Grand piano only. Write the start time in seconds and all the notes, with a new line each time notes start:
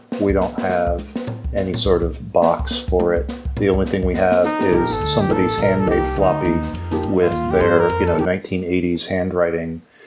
4.71 F3 A#3 D#4 G4
5.28 F3 A#3 D#4 A#4
5.86 F3 A#3 D#4 G4
6.92 F3 A#3 D#4 G4
7.60 G3 C4 F4 A4
8.18 F3 A#3 D#4 G4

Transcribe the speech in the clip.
We don't have any sort of box for it. The only thing we have is somebody's handmade floppy with their you know 1980s handwriting